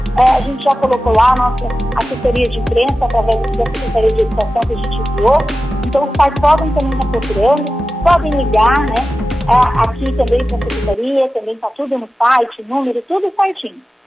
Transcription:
Already playing: sub bass D#1, synth drone D#3 A#3 G4
0.06 closed hi-hat, high conga
0.18 cross-stick, low conga
0.28 snare, closed hi-hat
0.39 high conga, low conga
0.62 closed hi-hat
0.71 closed hi-hat
0.83 high conga
0.93 cross-stick, closed hi-hat
1.05 sub bass C#2
1.15 sub bass D#1, kick, closed hi-hat
1.27 high conga
1.36 cross-stick, closed hi-hat
1.58 closed hi-hat
1.70 cross-stick
1.79 closed hi-hat, high conga
1.92 cross-stick, low conga
2.02 snare, closed hi-hat
2.14 low conga
2.23 sub bass G1, high conga
2.36 kick, closed hi-hat
2.45 closed hi-hat
2.67 kick, closed hi-hat
2.88 sub bass F1, synth drone F3 C4, kick, closed hi-hat
3.10 cross-stick, closed hi-hat
3.32 closed hi-hat
3.44 cross-stick
3.53 closed hi-hat, high conga
3.66 cross-stick, low conga
3.75 snare, closed hi-hat
3.87 high conga, low conga
3.97 sub bass G1
4.09 closed hi-hat
4.19 closed hi-hat
4.31 high conga
4.41 cross-stick, open hi-hat
4.62 sub bass F1, kick, closed hi-hat
4.74 high conga
4.84 cross-stick, closed hi-hat
5.06 closed hi-hat
5.18 cross-stick
5.27 closed hi-hat, high conga
5.39 cross-stick, low conga
5.50 snare, closed hi-hat
5.62 low conga
5.71 sub bass F1, high conga
5.83 kick, closed hi-hat
5.93 closed hi-hat
6.15 kick, open hi-hat
6.36 sub bass G#1, synth drone G#4, kick, closed hi-hat
6.58 cross-stick, closed hi-hat
6.80 closed hi-hat
6.92 cross-stick
7.02 closed hi-hat, high conga
7.14 cross-stick, low conga
7.23 snare, closed hi-hat
7.35 high conga, low conga
7.57 closed hi-hat
7.67 closed hi-hat
7.79 high conga
7.89 cross-stick, open hi-hat
8.01 sub bass F1
8.10 sub bass G#1, kick, closed hi-hat
8.23 high conga
8.32 cross-stick, closed hi-hat
8.54 closed hi-hat
8.66 cross-stick
8.75 open hi-hat, high conga
8.88 cross-stick, low conga
8.97 sub bass C2, snare, closed hi-hat
9.10 low conga
9.19 sub bass D#1, high tom, high conga
9.31 kick, snare, closed hi-hat, high tom
9.41 closed hi-hat, mid tom
9.53 mid tom
9.62 kick, open hi-hat
9.75 mid tom
9.84 sub bass A#1, synth drone C#3 A#3 G#4, kick, closed hi-hat
10.06 cross-stick, closed hi-hat
10.28 closed hi-hat
10.40 cross-stick
10.49 closed hi-hat, high conga
10.62 cross-stick, low conga
10.71 snare, closed hi-hat
10.82 high conga, low conga

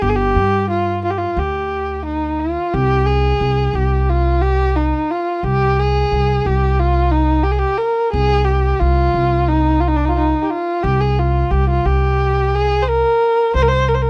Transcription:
0.02 upright bass G1, kamancheh G4
0.09 kamancheh G#4
0.15 kamancheh G4
0.35 upright bass G2
0.70 kamancheh F4
1.04 kamancheh F4
1.10 kamancheh G4
1.18 kamancheh F4
1.37 upright bass D2, kamancheh G4
2.05 kamancheh D#4
2.40 kamancheh F4
2.74 upright bass C2, kamancheh G4
3.06 kamancheh G#4
3.40 upright bass C2
3.73 upright bass C2, kamancheh G4
4.09 kamancheh F4
4.42 kamancheh G4
4.76 kamancheh D#4
5.11 kamancheh F4
5.43 upright bass C2, kamancheh G4
5.79 kamancheh G#4
6.11 upright bass C2
6.45 upright bass C2, kamancheh G4
6.79 kamancheh F4
7.12 kamancheh D#4
7.43 kamancheh G4
7.51 kamancheh G#4
7.58 kamancheh G4
7.78 kamancheh A#4
8.12 upright bass C2, kamancheh G#4
8.44 kamancheh G4
8.79 upright bass C2, kamancheh F4
9.14 upright bass C2
9.48 kamancheh D#4
9.80 kamancheh F4
9.88 kamancheh D#4
9.96 kamancheh D4
10.05 kamancheh D#4 F4
10.17 kamancheh D#4
10.42 kamancheh G4
10.50 kamancheh F4
10.83 upright bass C2, kamancheh G4
11.00 kamancheh G#4
11.19 kamancheh F4
11.50 upright bass C2, kamancheh G4
11.69 kamancheh F4
11.85 upright bass C2, kamancheh G4
12.55 kamancheh G#4
12.82 kamancheh C5
12.88 kamancheh A#4
13.54 upright bass C2, kamancheh C5
13.62 kamancheh A#4
13.68 kamancheh C5
13.88 kamancheh A#4
13.94 kamancheh C5
14.02 kamancheh A#4

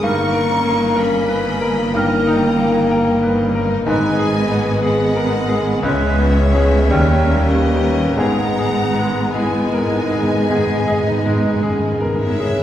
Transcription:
0.03 double bass section G1, grand piano G2, cello section G2, french horn section D#3 A#3, violin section G3 D#5 C#6, bassoon A#3, viola section A#3, clarinet D#4, oboe A#4, flute section A#5
0.28 violin section A#3
0.33 grand piano A#4
0.51 violin section C#4
0.64 grand piano A#3
0.74 violin section D#4
0.96 violin section C#4, grand piano A#4, flute section G#5
1.00 violin section B5
1.22 violin section A#3
1.28 grand piano B4
1.47 violin section G3
1.61 grand piano A#4
1.71 violin section A#3
1.94 grand piano G2, bassoon A#3, violin section C#4 A#5, clarinet D#4, oboe A#4, flute section G5
2.19 violin section D#4
2.27 grand piano D#4
2.44 violin section C#4
2.59 grand piano A#3
2.67 violin section A#3
2.91 violin section G3, grand piano A#4
3.14 violin section A#3
3.23 grand piano B4
3.40 violin section C#4
3.55 grand piano A#4
3.63 violin section D#4
3.86 double bass section G#1, grand piano G#2, cello section G#2, violin section G#3 B4 G#5, bassoon G#3, viola section G#3 B3, french horn section B3, clarinet D#4, oboe B4, flute section D#5
4.11 violin section B3
4.19 grand piano G#4
4.35 violin section D#4
4.51 grand piano B3
4.59 violin section B3
4.82 violin section G#3 F#5, grand piano G#4, flute section D#5
5.05 violin section B3
5.16 grand piano A#4
5.31 violin section D#4
5.49 grand piano G#4
5.56 violin section B3
5.82 grand piano C#2, cello section C#2, double bass section C#2, violin section G#3 E5, french horn section G#3, bassoon G#3, viola section C#4, clarinet C#4, oboe B4, flute section C#5
6.08 violin section B3
6.19 grand piano B3
6.34 violin section C#4
6.55 grand piano C#4 G#4
6.61 violin section E4
6.87 cello section D#2, double bass section D#2, grand piano D#2, violin section G3 A#4, french horn section G3 C#4, bassoon G3, viola section G3, clarinet C#4
6.92 oboe A#4
7.17 violin section A#3
7.30 grand piano A#3
7.51 violin section C#4 D#5, flute section B4
7.75 grand piano C#4 G4
7.86 violin section D#4
8.17 double bass section G#1, grand piano G#2, cello section G#2, timpani G#2, french horn section G#3 B3, violin section G#3 A#5, bassoon G#3, viola section G#3 B3, clarinet B3, oboe G#4, flute section F#5
8.28 timpani G#2
8.38 timpani G#2
8.47 timpani G#2, violin section B3
8.56 timpani G#2, grand piano G#4
8.64 timpani G#2
8.73 timpani G#2, violin section D#4
8.82 timpani G#2
8.92 timpani G#2
8.98 timpani G#2, grand piano G#3
9.06 timpani G#2, violin section B3
9.17 timpani G#2
9.34 timpani G#2, violin section G#3 G#4 G#5, clarinet E4, grand piano G#4, flute section D#5
9.43 timpani G#2
9.52 timpani G#2
9.61 timpani G#2, violin section B3
9.69 timpani G#2
9.73 grand piano A#4
9.78 timpani G#2
9.87 timpani G#2
9.92 timpani G#2, clarinet D#4, violin section D#4
10.05 timpani G#2
10.12 timpani G#2, grand piano G#4
10.20 timpani G#2, violin section B3
10.31 timpani G#2
10.40 timpani G#2
10.49 timpani G#2, grand piano D#3, violin section G#3, bassoon G#3, clarinet B3, oboe G#4
10.59 timpani G#2
10.67 timpani G#2
10.75 timpani G#2, violin section B3
10.84 timpani G#2
10.88 timpani G#2, grand piano G#4
11.00 timpani G#2
11.06 timpani G#2, violin section D#4, clarinet D#4
11.18 timpani G#2
11.26 timpani G#2, grand piano G#3
11.36 timpani G#2, violin section B3
11.45 timpani G#2
11.54 timpani G#2
11.62 timpani G#2, violin section G#3, clarinet C#4, grand piano G#4
11.70 timpani G#2
11.79 timpani G#2
11.87 timpani G#2, violin section B3
11.96 timpani G#2
12.01 grand piano A#4
12.06 timpani G#2
12.14 timpani G#2
12.20 timpani G#2, clarinet B3, violin section D#4 E4 E5, flute section C#5
12.31 timpani G#2
12.40 timpani G#2, grand piano G#4
12.49 timpani G#2, violin section B3
12.58 timpani G#2

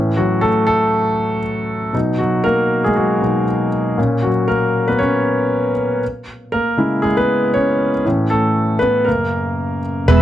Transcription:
Already playing: grand piano A2 E3 C#4
0.16 grand piano F#3 F#4
0.41 grand piano A3 A4
0.67 grand piano A3 A4
1.93 grand piano B2 F#3 D#4
2.18 grand piano F#3 F#4
2.44 grand piano A#3 A#4
2.84 grand piano G#3 G#4
2.96 grand piano F#3 F#4
3.21 grand piano B2 F#3 D#4
3.98 grand piano A#2 A#3 C#4
4.22 grand piano F#3 F#4
4.48 grand piano A#3 A#4
4.88 grand piano B3 B4
4.99 grand piano C#4 C#5
6.52 grand piano A#3 A#4
6.77 grand piano C#3 G#3 E4
7.02 grand piano G#3 G#4
7.17 grand piano B3 B4
7.54 grand piano C#4 C#5
8.05 grand piano A2 E3 C#4
8.30 grand piano A3 A4
8.79 grand piano B3 B4
9.05 grand piano F#2 C#3 A#3 A#4
10.08 fingered electric bass E1, steel-string acoustic guitar E2 B2 E3 G#3 B3 G#4, grand piano B3 B4, analog synth pad G#4 E5 B5 E6

